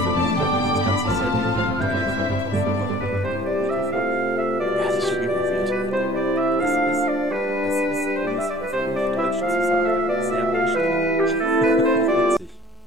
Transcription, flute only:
0.00 1.09 D6 medium
1.07 1.82 F6 soft
1.81 2.29 G6 soft
2.54 3.04 D5 soft
3.03 3.26 B4 soft
3.25 3.48 C5 soft
3.47 3.72 D5 soft
3.71 3.93 E5 soft
3.94 4.37 F5 soft
4.37 4.43 E5 medium
4.61 5.04 D5 medium
5.04 5.10 G4 soft
5.26 5.68 D5 medium
5.69 5.75 B4 medium
5.91 6.13 C5 medium
6.14 6.20 D5 medium
6.36 6.59 E5 medium
6.60 7.09 F5 medium
7.08 7.32 D5 soft
7.31 7.91 B4 medium
8.15 8.25 C5 soft
8.26 8.40 D5 soft
8.38 8.51 E5 soft
8.50 8.62 D5 soft
8.61 8.71 B4 soft
8.72 8.78 C5 soft
8.95 9.18 D5 medium
9.17 9.43 E5 soft
9.41 9.88 F5 medium
9.87 10.07 E5 medium
10.08 10.14 D5 medium
10.30 10.54 E5 medium
10.53 10.76 F5 medium
10.74 11.18 B4 medium
11.18 11.24 G4 medium
11.41 11.63 A4 medium
11.63 11.85 B4 medium
11.86 11.92 C5 medium
12.07 12.37 D5 medium

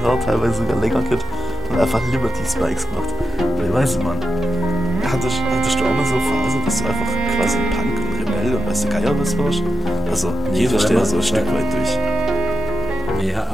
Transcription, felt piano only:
0.00 0.11 C3 medium
0.00 0.11 C4 soft
0.00 0.10 D#4 soft
0.00 0.10 G#4 soft
0.00 0.11 C6 medium
0.06 1.69 D#2 medium
0.06 2.52 G5 soft
0.48 1.15 C4 soft
0.90 1.57 A#4 soft
1.32 1.98 D#4 soft
1.73 3.35 D#2 soft
2.15 2.81 C4 soft
2.56 3.23 A#4 soft
2.99 3.40 D#4 soft
3.39 4.99 F2 medium
3.80 4.46 C4 soft
4.21 4.87 G#4 medium
4.62 5.28 D#4 medium
5.03 5.68 C3 medium
5.45 6.09 C4 soft
5.85 6.49 G#4 soft
6.27 6.67 D#4 medium
6.67 8.23 C#2 medium
7.07 7.71 C4 soft
7.48 8.12 G#4 medium
7.89 8.52 F4 medium
8.29 8.92 G#2 soft
8.67 9.31 C4 soft
9.07 9.71 G#4 soft
9.46 9.86 F4 soft
9.85 11.43 F2 medium
10.25 10.90 C4 soft
10.66 11.31 G#4 medium
11.07 11.72 F4 soft
11.47 12.12 C3 soft
11.88 12.52 C4 soft
12.28 12.92 G#4 soft
12.68 13.08 F4 soft
13.07 13.21 D#2 medium

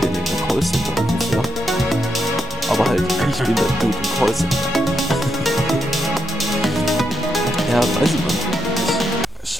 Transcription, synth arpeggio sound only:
0.00 0.88 G#4 medium
0.97 1.05 A#4 medium
1.09 1.17 A#3 medium
1.21 1.29 A#3 medium
1.33 1.40 A#4 medium
1.44 1.52 A#3 medium
1.56 1.64 A#3 medium
1.68 2.77 F#4 medium
2.86 2.94 C#5 medium
2.98 3.06 F#4 medium
3.10 3.18 F#4 medium
3.21 3.29 C#5 medium
3.33 3.41 F#4 medium
3.45 3.53 F#4 medium
3.57 4.66 A#4 loud
4.75 4.83 C#5 medium
4.87 4.95 C#4 medium
4.99 5.07 C#4 medium
5.10 5.18 B4 medium
5.22 5.30 C#4 medium
5.34 5.42 C#4 medium
5.46 6.55 A#4 medium
6.64 6.72 B4 medium
6.76 6.84 D#4 medium
6.88 6.96 D#4 medium
6.99 7.07 B4 medium
7.11 7.19 D#4 medium
7.23 7.31 D#4 medium
7.35 8.44 G#4 medium
8.53 8.61 A#4 medium
8.65 8.73 A#3 medium
8.77 8.85 A#3 medium
8.88 8.96 A#4 medium
9.00 9.08 A#3 medium
9.12 9.20 A#3 medium

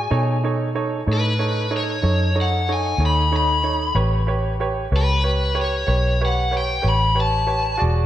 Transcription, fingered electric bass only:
0.11 1.05 B2 medium
1.07 2.01 A2 medium
2.03 2.97 F#2 medium
2.98 3.92 D#2 medium
3.95 4.89 A1 medium
4.92 5.85 C#2 loud
5.88 6.81 B1 medium
6.84 7.78 A1 medium
7.82 8.05 E1 medium

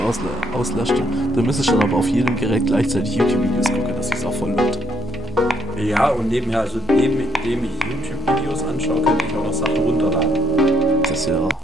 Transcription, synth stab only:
0.00 0.86 B3 medium
0.00 0.86 F#4 medium
0.00 0.86 G#4 medium
0.89 0.97 B3 medium
0.89 0.97 F#4 medium
0.89 0.97 G#4 medium
1.68 1.80 B3 medium
1.68 1.80 F#4 medium
1.68 1.80 A#4 medium
3.20 4.55 B3 medium
3.20 4.55 F#4 medium
3.20 4.55 G#4 medium
4.58 4.67 B3 medium
4.58 4.67 F#4 medium
4.58 4.67 G#4 medium
5.37 5.49 B3 medium
5.37 5.49 F#4 medium
5.37 5.49 A#4 medium
6.89 8.24 C#4 medium
6.89 8.24 D#4 medium
6.89 8.24 G4 medium
8.28 8.36 C#4 medium
8.28 8.36 D#4 medium
8.28 8.36 G4 loud
9.06 9.18 C#4 medium
9.06 9.18 D#4 medium
9.06 9.18 A#4 medium
10.58 11.51 C#4 medium
10.58 11.51 D#4 medium
10.58 11.51 G4 medium

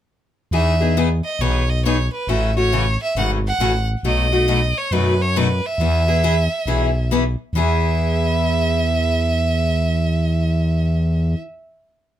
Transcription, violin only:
0.53 0.93 E5 medium
1.24 1.43 D#5 medium
1.41 1.71 C#5 medium
1.69 1.84 D#5 medium
1.85 2.11 C#5 medium
2.13 2.30 B4 medium
2.29 2.56 E5 medium
2.57 2.97 C#5 medium
3.03 3.16 E5 medium
3.18 3.30 F#5 medium
3.47 3.86 F#5 medium
4.07 4.79 D#5 medium
4.77 4.95 C#5 medium
4.93 5.23 B4 medium
5.21 5.38 C#5 medium
5.37 5.67 B4 medium
5.65 7.11 E5 medium
7.56 11.38 E5 medium

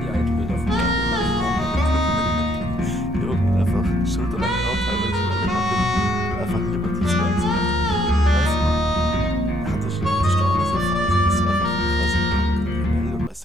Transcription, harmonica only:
0.70 1.18 A#4 loud
1.18 1.43 G#4 loud
1.41 1.60 F#4 medium
1.59 1.74 D#4 medium
1.77 2.78 D#4 loud
4.42 5.08 B4 loud
5.13 5.27 A#4 medium
5.30 5.45 A#4 medium
5.48 6.48 F#4 loud
7.06 7.23 D4 loud
7.22 7.38 G#4 medium
7.41 7.94 A#4 medium
7.94 8.11 G#4 medium
8.11 8.30 G#4 medium
8.29 8.49 D4 loud
8.47 9.48 D#4 loud
10.06 10.21 C#5 loud
10.24 10.43 D#5 loud
10.41 10.56 C#5 medium
10.58 10.78 C#5 medium
10.77 10.92 D5 medium
10.94 11.09 D5 loud
11.11 11.26 D5 loud
11.30 11.45 D5 medium
11.46 11.67 D5 medium
11.65 12.66 A#4 loud

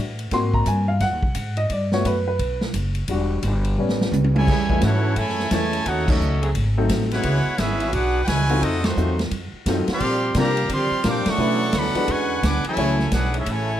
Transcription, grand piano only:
0.00 0.28 E3 medium
0.00 0.29 F#5 medium
0.32 0.86 A#3 medium
0.32 0.86 C4 soft
0.32 0.87 F#4 medium
0.32 0.54 C6 loud
0.54 0.66 A#5 medium
0.67 0.89 G#5 medium
0.88 1.01 F5 medium
1.01 1.54 F#5 medium
1.57 1.70 D#5 medium
1.72 1.93 D5 medium
1.93 2.13 A3 medium
1.93 2.13 B3 soft
1.93 2.14 F#4 medium
1.93 2.05 C#5 medium
2.06 2.26 B4 medium
2.28 2.60 B4 medium
3.09 3.75 G3 medium
3.09 3.76 D4 medium
3.09 3.76 F#4 medium
3.78 4.44 G3 medium
3.78 4.44 B3 medium
3.78 4.45 C#4 medium
4.70 4.81 E3 medium
4.70 4.81 G#3 medium
4.70 4.81 A3 medium
4.70 4.81 C#4 medium
4.70 4.81 G#4 medium
5.52 5.71 E3 medium
5.52 5.71 G#3 medium
5.52 5.71 A3 medium
5.52 5.72 C#4 medium
5.52 5.72 E4 medium
6.09 6.53 F#3 medium
6.09 6.53 A3 medium
6.09 6.53 C#4 medium
6.09 6.53 D#4 medium
6.09 6.53 A4 medium
6.77 7.22 F#3 medium
6.77 7.22 A3 medium
6.77 7.22 C4 medium
6.77 7.22 D#4 medium
6.77 7.22 A4 medium
8.50 8.94 C4 medium
8.50 8.95 D#4 medium
8.50 8.94 F4 medium
8.50 8.94 F#4 medium
8.50 8.95 A4 medium
8.97 9.17 F#3 medium
8.97 9.17 C4 medium
8.97 9.17 D#4 medium
8.97 9.17 F4 medium
8.97 9.17 A4 medium
9.68 9.87 F#3 medium
9.68 9.87 C4 medium
9.68 9.87 D#4 medium
9.68 9.87 F4 medium
9.68 9.87 A4 medium
10.36 10.55 G3 medium
10.36 10.56 C4 medium
10.36 10.55 D4 medium
10.36 10.56 F4 medium
10.36 10.56 A#4 medium
11.04 11.24 G3 medium
11.04 11.24 C4 medium
11.04 11.24 D4 medium
11.04 11.24 F4 medium
11.04 11.24 A#4 medium
11.39 11.59 A3 medium
11.39 11.58 C#4 medium
11.39 11.58 D4 medium
11.39 11.58 E4 medium
11.39 11.59 B4 medium
11.95 12.40 G#3 medium
11.95 12.40 D4 medium
11.95 12.40 E4 medium
11.95 12.40 F#4 medium
11.95 12.40 B4 medium
12.78 12.97 A3 medium
12.78 12.98 C#4 medium
12.78 12.97 E4 medium
12.78 12.97 G#4 medium
12.78 12.97 C#5 medium

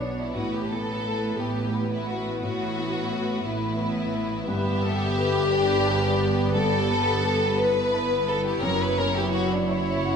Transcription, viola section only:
0.00 0.35 B3 soft
0.00 0.35 D4 soft
0.36 0.70 B3 soft
0.36 0.70 E4 soft
0.71 1.72 B3 soft
0.71 1.72 E4 soft
1.75 2.75 B3 soft
1.75 2.75 E4 soft
2.77 3.78 B3 soft
2.77 3.78 E4 soft
3.79 4.46 B3 soft
3.79 4.47 E4 medium
4.47 5.47 B3 medium
4.47 4.80 B4 medium
4.83 5.17 A4 medium
5.18 5.51 B4 medium
5.52 5.86 D4 medium
5.52 6.53 B4 medium
5.87 6.21 C#3 medium
6.22 7.57 B3 medium
6.56 7.60 G4 medium
7.59 9.65 B3 medium
7.59 10.15 E4 medium
9.69 10.15 C#5 medium

